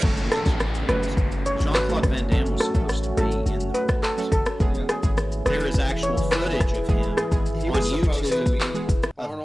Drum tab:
CC |x---------------|----------------|----------------|----------------|
HH |--x---x---x---x-|--x---x---x---x-|--x---x---x---x-|--x---x---x---x-|
SH |xxxxxxxxxxxxxxxx|xxxxxxxxxxxxxxxx|xxxxxxxxxxxxxxxx|xxxxxxxxxxxxxxxx|
CP |------------x---|------------x---|------------x---|------------x---|
SD |--r-r-r-----r-r-|--r-r------r---r|--r-r-r-----r-r-|--r------------r|
BD |o--o----o-----o-|o--o-------o--o-|o--o----o-----o-|o--o----o--o--o-|